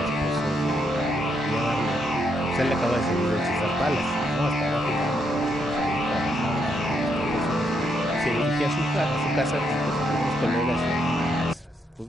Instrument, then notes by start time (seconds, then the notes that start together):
distorted electric guitar
Already playing: A3
0.07 D3
0.37 A3
0.67 C4
0.97 D3
1.27 A3
1.57 C4
1.87 A3
2.16 F2
2.45 A3
2.75 C4
3.05 F3
3.35 A3
3.65 C4
3.93 A3
4.22 D3
4.53 A3
4.83 C4
5.13 D3
5.42 A3
5.72 C4
6.02 A3
6.32 E2
6.62 A3
6.91 D4
7.20 E3
7.51 A3
7.81 D4
8.10 A3
8.41 D3
8.68 A3
8.98 C4
9.28 D3
9.57 A3
9.86 C4
10.15 A3
10.44 E2
10.74 G#3
11.04 D4
11.33 E3